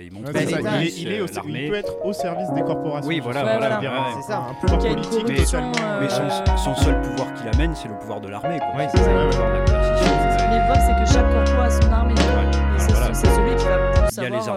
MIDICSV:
0, 0, Header, 1, 6, 480
1, 0, Start_track
1, 0, Key_signature, 6, "major"
1, 0, Tempo, 714286
1, 265, Time_signature, 6, 3, 24, 8
1, 9473, End_track
2, 0, Start_track
2, 0, Title_t, "Flugelhorn"
2, 0, Program_c, 0, 56
2, 6045, Note_on_c, 0, 70, 86
2, 6283, Note_on_c, 0, 73, 81
2, 6293, Note_off_c, 0, 70, 0
2, 6524, Note_on_c, 0, 75, 94
2, 6535, Note_off_c, 0, 73, 0
2, 6759, Note_on_c, 0, 77, 110
2, 6769, Note_off_c, 0, 75, 0
2, 7472, Note_off_c, 0, 77, 0
2, 7479, Note_on_c, 0, 73, 91
2, 7985, Note_off_c, 0, 73, 0
2, 8930, Note_on_c, 0, 70, 96
2, 9142, Note_off_c, 0, 70, 0
2, 9169, Note_on_c, 0, 73, 95
2, 9381, Note_off_c, 0, 73, 0
2, 9414, Note_on_c, 0, 75, 111
2, 9473, Note_off_c, 0, 75, 0
2, 9473, End_track
3, 0, Start_track
3, 0, Title_t, "Grand piano"
3, 0, Program_c, 1, 0
3, 233, Note_on_c, 1, 54, 53
3, 252, Note_on_c, 1, 61, 53
3, 271, Note_on_c, 1, 65, 49
3, 292, Note_on_c, 1, 68, 51
3, 311, Note_on_c, 1, 70, 65
3, 399, Control_c, 1, 64, 127
3, 994, Note_off_c, 1, 70, 0
3, 1233, Note_on_c, 1, 73, 49
3, 1239, Note_on_c, 1, 70, 40
3, 1343, Note_off_c, 1, 73, 0
3, 1346, Note_off_c, 1, 70, 0
3, 1351, Note_on_c, 1, 75, 51
3, 1462, Note_off_c, 1, 75, 0
3, 1471, Note_on_c, 1, 77, 55
3, 1474, Note_on_c, 1, 73, 49
3, 1582, Note_off_c, 1, 77, 0
3, 1584, Note_off_c, 1, 73, 0
3, 1587, Note_on_c, 1, 78, 50
3, 1590, Note_on_c, 1, 75, 37
3, 1662, Note_off_c, 1, 54, 0
3, 1668, Note_on_c, 1, 49, 58
3, 1672, Note_off_c, 1, 61, 0
3, 1681, Note_off_c, 1, 65, 0
3, 1688, Note_on_c, 1, 61, 52
3, 1692, Note_off_c, 1, 68, 0
3, 1709, Note_on_c, 1, 63, 50
3, 1713, Control_c, 1, 64, 0
3, 1728, Note_on_c, 1, 65, 57
3, 1749, Note_on_c, 1, 71, 63
3, 1814, Note_off_c, 1, 78, 0
3, 1816, Note_off_c, 1, 75, 0
3, 1852, Control_c, 1, 64, 127
3, 2668, Note_on_c, 1, 82, 53
3, 2890, Note_off_c, 1, 82, 0
3, 2907, Note_on_c, 1, 80, 56
3, 3099, Note_off_c, 1, 49, 0
3, 3110, Note_off_c, 1, 61, 0
3, 3111, Note_on_c, 1, 54, 63
3, 3120, Note_off_c, 1, 63, 0
3, 3129, Note_off_c, 1, 65, 0
3, 3129, Note_off_c, 1, 80, 0
3, 3130, Note_on_c, 1, 61, 57
3, 3140, Note_off_c, 1, 71, 0
3, 3150, Note_on_c, 1, 65, 54
3, 3152, Control_c, 1, 64, 0
3, 3167, Note_on_c, 1, 68, 52
3, 3189, Note_on_c, 1, 70, 64
3, 3290, Control_c, 1, 64, 127
3, 4111, Note_on_c, 1, 78, 51
3, 4114, Note_on_c, 1, 75, 41
3, 4222, Note_off_c, 1, 78, 0
3, 4223, Note_off_c, 1, 75, 0
3, 4229, Note_on_c, 1, 80, 58
3, 4236, Note_on_c, 1, 77, 48
3, 4341, Note_off_c, 1, 80, 0
3, 4345, Note_off_c, 1, 77, 0
3, 4356, Note_on_c, 1, 82, 62
3, 4357, Note_on_c, 1, 78, 50
3, 4460, Note_off_c, 1, 78, 0
3, 4465, Note_off_c, 1, 82, 0
3, 4470, Note_on_c, 1, 78, 46
3, 4476, Note_on_c, 1, 75, 41
3, 4541, Note_off_c, 1, 54, 0
3, 4550, Note_off_c, 1, 61, 0
3, 4553, Note_on_c, 1, 49, 60
3, 4560, Note_off_c, 1, 65, 0
3, 4569, Note_off_c, 1, 68, 0
3, 4572, Note_on_c, 1, 61, 52
3, 4580, Note_off_c, 1, 70, 0
3, 4589, Note_on_c, 1, 63, 57
3, 4594, Control_c, 1, 64, 0
3, 4612, Note_on_c, 1, 65, 54
3, 4632, Note_on_c, 1, 71, 69
3, 4696, Note_off_c, 1, 78, 0
3, 4699, Note_off_c, 1, 75, 0
3, 4699, Control_c, 1, 64, 127
3, 5670, Note_on_c, 1, 77, 55
3, 5677, Note_on_c, 1, 73, 48
3, 5781, Note_off_c, 1, 77, 0
3, 5785, Note_off_c, 1, 73, 0
3, 5786, Note_on_c, 1, 80, 59
3, 5792, Note_on_c, 1, 77, 52
3, 5896, Note_off_c, 1, 77, 0
3, 5899, Note_off_c, 1, 80, 0
3, 5906, Note_on_c, 1, 77, 51
3, 5911, Note_on_c, 1, 73, 41
3, 5982, Note_off_c, 1, 49, 0
3, 5991, Note_off_c, 1, 61, 0
3, 6000, Note_off_c, 1, 63, 0
3, 6006, Note_on_c, 1, 54, 77
3, 6012, Note_off_c, 1, 65, 0
3, 6016, Note_on_c, 1, 61, 70
3, 6021, Note_off_c, 1, 71, 0
3, 6026, Note_on_c, 1, 65, 73
3, 6033, Control_c, 1, 64, 0
3, 6036, Note_on_c, 1, 68, 75
3, 6047, Note_on_c, 1, 70, 81
3, 6134, Note_off_c, 1, 77, 0
3, 6136, Note_off_c, 1, 73, 0
3, 6143, Control_c, 1, 64, 127
3, 6452, Note_off_c, 1, 54, 0
3, 6457, Note_off_c, 1, 61, 0
3, 6462, Note_off_c, 1, 65, 0
3, 6467, Note_off_c, 1, 68, 0
3, 6472, Note_off_c, 1, 70, 0
3, 6726, Note_on_c, 1, 54, 71
3, 6735, Note_on_c, 1, 61, 64
3, 6745, Note_on_c, 1, 65, 64
3, 6756, Note_on_c, 1, 68, 66
3, 6763, Note_on_c, 1, 70, 76
3, 7172, Note_off_c, 1, 54, 0
3, 7176, Note_off_c, 1, 61, 0
3, 7181, Note_off_c, 1, 65, 0
3, 7187, Note_off_c, 1, 68, 0
3, 7191, Note_off_c, 1, 70, 0
3, 7450, Note_on_c, 1, 49, 73
3, 7462, Note_on_c, 1, 61, 75
3, 7469, Note_on_c, 1, 63, 69
3, 7472, Control_c, 1, 64, 0
3, 7479, Note_on_c, 1, 65, 77
3, 7489, Note_on_c, 1, 71, 85
3, 7605, Control_c, 1, 64, 127
3, 7894, Note_off_c, 1, 49, 0
3, 7900, Note_off_c, 1, 61, 0
3, 7904, Note_off_c, 1, 63, 0
3, 7909, Note_off_c, 1, 65, 0
3, 7913, Note_off_c, 1, 71, 0
3, 8171, Note_on_c, 1, 49, 83
3, 8179, Note_on_c, 1, 61, 82
3, 8189, Note_on_c, 1, 63, 78
3, 8198, Note_on_c, 1, 65, 78
3, 8208, Note_on_c, 1, 70, 70
3, 8240, Note_off_c, 1, 70, 0
3, 8253, Note_on_c, 1, 71, 93
3, 8614, Note_off_c, 1, 49, 0
3, 8618, Note_off_c, 1, 61, 0
3, 8623, Note_off_c, 1, 63, 0
3, 8628, Note_off_c, 1, 65, 0
3, 8655, Note_off_c, 1, 71, 0
3, 8894, Note_on_c, 1, 54, 81
3, 8905, Note_on_c, 1, 61, 76
3, 8913, Control_c, 1, 64, 0
3, 8915, Note_on_c, 1, 65, 80
3, 8922, Note_on_c, 1, 68, 81
3, 8935, Note_on_c, 1, 70, 87
3, 9036, Control_c, 1, 64, 127
3, 9336, Note_off_c, 1, 54, 0
3, 9341, Note_off_c, 1, 61, 0
3, 9346, Note_off_c, 1, 65, 0
3, 9350, Note_off_c, 1, 68, 0
3, 9356, Note_off_c, 1, 70, 0
3, 9473, End_track
4, 0, Start_track
4, 0, Title_t, "Tonewheel organ"
4, 0, Program_c, 2, 16
4, 6024, Note_on_c, 2, 54, 64
4, 6026, Note_on_c, 2, 65, 58
4, 6026, Note_on_c, 2, 70, 75
4, 7450, Note_off_c, 2, 54, 0
4, 7451, Note_off_c, 2, 70, 0
4, 7461, Note_on_c, 2, 63, 56
4, 7462, Note_on_c, 2, 49, 64
4, 7463, Note_on_c, 2, 59, 62
4, 8888, Note_off_c, 2, 63, 0
4, 8889, Note_off_c, 2, 49, 0
4, 8889, Note_off_c, 2, 59, 0
4, 8910, Note_on_c, 2, 54, 66
4, 8910, Note_on_c, 2, 70, 75
4, 9473, Note_off_c, 2, 54, 0
4, 9473, Note_off_c, 2, 65, 0
4, 9473, Note_off_c, 2, 70, 0
4, 9473, End_track
5, 0, Start_track
5, 0, Title_t, "Analog synth bass"
5, 0, Program_c, 3, 38
5, 6032, Note_on_c, 3, 30, 104
5, 7202, Note_off_c, 3, 30, 0
5, 7232, Note_on_c, 3, 36, 86
5, 7445, Note_off_c, 3, 36, 0
5, 7473, Note_on_c, 3, 37, 107
5, 8673, Note_on_c, 3, 29, 82
5, 8683, Note_off_c, 3, 37, 0
5, 8885, Note_off_c, 3, 29, 0
5, 8909, Note_on_c, 3, 30, 101
5, 9473, Note_off_c, 3, 30, 0
5, 9473, End_track
6, 0, Start_track
6, 0, Title_t, "Drums"
6, 3142, Note_on_c, 9, 36, 90
6, 3142, Note_on_c, 9, 42, 58
6, 3209, Note_off_c, 9, 36, 0
6, 3210, Note_off_c, 9, 42, 0
6, 3382, Note_on_c, 9, 42, 40
6, 3449, Note_off_c, 9, 42, 0
6, 3617, Note_on_c, 9, 42, 36
6, 3620, Note_on_c, 9, 36, 67
6, 3684, Note_off_c, 9, 42, 0
6, 3687, Note_off_c, 9, 36, 0
6, 3856, Note_on_c, 9, 42, 57
6, 3879, Note_on_c, 9, 26, 91
6, 3923, Note_off_c, 9, 42, 0
6, 3947, Note_off_c, 9, 26, 0
6, 4099, Note_on_c, 9, 42, 45
6, 4166, Note_off_c, 9, 42, 0
6, 4341, Note_on_c, 9, 42, 40
6, 4345, Note_on_c, 9, 36, 73
6, 4409, Note_off_c, 9, 42, 0
6, 4412, Note_off_c, 9, 36, 0
6, 4583, Note_on_c, 9, 36, 90
6, 4583, Note_on_c, 9, 42, 59
6, 4650, Note_off_c, 9, 36, 0
6, 4651, Note_off_c, 9, 42, 0
6, 4822, Note_on_c, 9, 42, 43
6, 4889, Note_off_c, 9, 42, 0
6, 5061, Note_on_c, 9, 42, 39
6, 5062, Note_on_c, 9, 36, 67
6, 5128, Note_off_c, 9, 42, 0
6, 5129, Note_off_c, 9, 36, 0
6, 6025, Note_on_c, 9, 36, 114
6, 6026, Note_on_c, 9, 42, 80
6, 6092, Note_off_c, 9, 36, 0
6, 6093, Note_off_c, 9, 42, 0
6, 6264, Note_on_c, 9, 42, 55
6, 6332, Note_off_c, 9, 42, 0
6, 6500, Note_on_c, 9, 42, 49
6, 6502, Note_on_c, 9, 36, 78
6, 6568, Note_off_c, 9, 42, 0
6, 6569, Note_off_c, 9, 36, 0
6, 6738, Note_on_c, 9, 42, 80
6, 6762, Note_on_c, 9, 38, 117
6, 6805, Note_off_c, 9, 42, 0
6, 6829, Note_off_c, 9, 38, 0
6, 6980, Note_on_c, 9, 42, 58
6, 7047, Note_off_c, 9, 42, 0
6, 7222, Note_on_c, 9, 42, 48
6, 7225, Note_on_c, 9, 36, 89
6, 7289, Note_off_c, 9, 42, 0
6, 7292, Note_off_c, 9, 36, 0
6, 7464, Note_on_c, 9, 36, 114
6, 7465, Note_on_c, 9, 42, 74
6, 7531, Note_off_c, 9, 36, 0
6, 7532, Note_off_c, 9, 42, 0
6, 7704, Note_on_c, 9, 42, 49
6, 7771, Note_off_c, 9, 42, 0
6, 7940, Note_on_c, 9, 42, 46
6, 7941, Note_on_c, 9, 36, 86
6, 8007, Note_off_c, 9, 42, 0
6, 8008, Note_off_c, 9, 36, 0
6, 8175, Note_on_c, 9, 42, 76
6, 8198, Note_on_c, 9, 38, 114
6, 8242, Note_off_c, 9, 42, 0
6, 8266, Note_off_c, 9, 38, 0
6, 8418, Note_on_c, 9, 42, 52
6, 8486, Note_off_c, 9, 42, 0
6, 8662, Note_on_c, 9, 42, 46
6, 8665, Note_on_c, 9, 36, 96
6, 8729, Note_off_c, 9, 42, 0
6, 8732, Note_off_c, 9, 36, 0
6, 8903, Note_on_c, 9, 36, 110
6, 8903, Note_on_c, 9, 42, 82
6, 8970, Note_off_c, 9, 36, 0
6, 8970, Note_off_c, 9, 42, 0
6, 9141, Note_on_c, 9, 42, 49
6, 9208, Note_off_c, 9, 42, 0
6, 9379, Note_on_c, 9, 42, 50
6, 9382, Note_on_c, 9, 36, 81
6, 9446, Note_off_c, 9, 42, 0
6, 9449, Note_off_c, 9, 36, 0
6, 9473, End_track
0, 0, End_of_file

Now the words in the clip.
Il montre Bah, il, est, il, est au- euh, il peut être au service des corporations. Oui, voilà, c'est ça. Un, pouvoir politique totalement. euh, Mais son, Euh, seul pouvoir qu'il amène, c'est le pouvoir de l'armée, c'est le, pouvoir de la coercition. Mais le problème c'est que chaque corpo a son armée. Et c'est voilà, ce- c'est après, celui qui va plus il y a les avoir